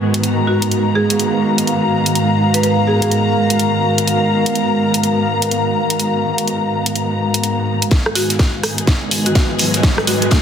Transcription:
Already playing: G#2 D#3 G#3 B3 F#4 G#4 B4 D#5
0.14 closed hi-hat
0.23 A#5, closed hi-hat
0.47 F#4
0.55 F5
0.62 closed hi-hat
0.71 closed hi-hat
0.95 G#4
1.10 G#4, closed hi-hat
1.20 closed hi-hat
1.58 closed hi-hat
1.67 closed hi-hat
1.98 A#4
2.06 closed hi-hat
2.15 closed hi-hat
2.54 B4, closed hi-hat
2.63 B4, closed hi-hat
2.87 G#4
3.02 G#4, closed hi-hat
3.11 closed hi-hat
3.50 closed hi-hat
3.59 closed hi-hat
3.98 closed hi-hat
4.07 closed hi-hat
4.46 closed hi-hat
4.55 closed hi-hat
4.94 closed hi-hat
5.03 closed hi-hat
5.42 closed hi-hat
5.51 closed hi-hat
5.90 closed hi-hat
6.00 closed hi-hat
6.38 closed hi-hat
6.47 closed hi-hat
6.86 closed hi-hat
6.96 closed hi-hat
7.34 closed hi-hat
7.43 closed hi-hat
7.82 closed hi-hat
7.91 G#2 D#3 B3 G#4, kick, snare, closed hi-hat, riser
8.06 cross-stick
8.15 F#4, snare, closed hi-hat, open hi-hat
8.30 snare, closed hi-hat
8.39 kick, snare, closed hi-hat
8.52 D#5
8.63 cross-stick, closed hi-hat, open hi-hat
8.78 closed hi-hat
8.87 B4, kick, snare, closed hi-hat
9.11 closed hi-hat, open hi-hat
9.26 F#4, closed hi-hat
9.35 F#4, kick, snare, closed hi-hat
9.58 closed hi-hat, open hi-hat
9.74 snare, closed hi-hat
9.83 kick, snare, closed hi-hat
9.98 cross-stick, snare
10.07 F#4, snare, closed hi-hat, open hi-hat
10.22 F#4, closed hi-hat
10.31 kick, snare, closed hi-hat

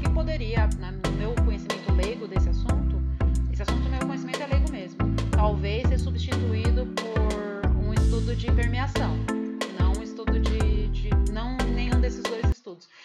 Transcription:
0.05 E1 E3 G3 B3 E4, kick, closed hi-hat
0.56 F#1 E3 G3 B3 E4, kick
0.71 closed hi-hat
1.04 G1 E3 G3 B3 E4, snare
1.37 E3 G3 B3 E4, kick, closed hi-hat
1.70 snare
1.89 E3 G3 B3 E4, kick
2.03 snare, closed hi-hat
2.36 G1 E3 G3 B3 E4, kick
2.69 C2 E3 G3 C4 E4, kick, closed hi-hat
3.20 B1 E3 G3 C4 E4, kick
3.35 closed hi-hat
3.68 C2 E3 G3 C4 E4, snare
4.01 E3 G3 C4 E4, closed hi-hat
4.34 snare
4.52 E3 G3 C4 E4, kick
4.67 closed hi-hat
5.00 A1 E3 G3 C4 E4
5.18 snare
5.33 D2 F#3 A3 D4 F#4, kick, closed hi-hat
5.84 E2 F#3 A3 D4 F#4, kick
5.99 closed hi-hat
6.32 F#2 F#3 A3 D4 F#4, snare
6.64 F#3 A3 D4 F#4, kick, closed hi-hat
6.97 snare
7.16 F#3 A3 D4 F#4, kick, cross-stick
7.30 snare, closed hi-hat
7.63 E1 F#3 A3 D4 F#4, kick
7.96 A1 A3 C4 E4 A4, kick, closed hi-hat, crash
8.48 G1 A3 C4 E4 A4, kick
8.63 closed hi-hat
8.95 A1 A3 C4 E4 A4, snare
9.28 A3 C4 E4 A4, closed hi-hat
9.61 snare
9.80 A3 C4 E4 A4, kick
9.95 closed hi-hat
10.27 B1 A3 C4 E4 A4
10.46 snare
10.60 E1 G3 B3 E4 G4, kick, closed hi-hat
11.11 F#1 G3 B3 E4 G4, kick
11.27 closed hi-hat
11.59 G1 G3 B3 E4 G4, snare
11.92 G3 B3 E4 G4, kick, closed hi-hat
12.25 snare
12.43 G3 B3 E4 G4, kick

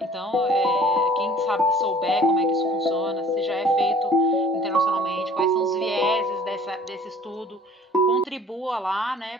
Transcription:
Already playing: F#4 C#5 A#5
0.01 E5
0.33 B4 F#5
0.50 G5
0.54 B4
0.65 B5
0.75 D5
0.82 A5
0.96 B4 B5
1.18 D5
1.38 B4
1.59 D5 A5
1.81 B4
2.02 D5
2.08 F#5
2.22 E4 G5
2.43 B4
2.65 E5
2.85 B4 E5
3.07 E5
3.28 B4
3.49 E5
3.65 G5
3.70 B4
3.80 F#5
3.90 E5
4.12 E4 G5
4.33 C#5
4.54 E5
4.75 C#5 C#6
4.97 E5
5.17 C#5
5.39 F#4 A#5
5.60 C#5
5.81 C#5 E5
5.97 B4 D5 F#5
6.02 B5
7.94 F#4 B5

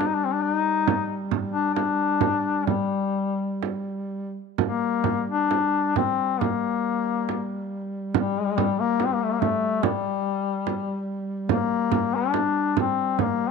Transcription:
Already playing: G3
0.01 frame drum
0.07 D#4
0.14 D4
0.25 C4
0.33 D4
0.42 D#4
0.88 frame drum
1.31 frame drum
1.52 D4
1.74 D4, frame drum
2.21 frame drum
2.66 G3, frame drum
3.63 frame drum
4.58 G3 A#3, frame drum
5.04 frame drum
5.30 D4
5.51 frame drum
5.96 C4, frame drum
6.40 A#3, frame drum
7.29 frame drum
8.14 G3, frame drum
8.58 frame drum
8.80 A#3
9.00 frame drum
9.07 C4
9.15 A#3
9.23 A3
9.32 A#3
9.40 A3, frame drum
9.83 G3, frame drum
10.67 frame drum
11.49 A#3, frame drum
11.92 frame drum
12.16 D4
12.34 frame drum
12.77 C4, frame drum
13.19 A#3, frame drum

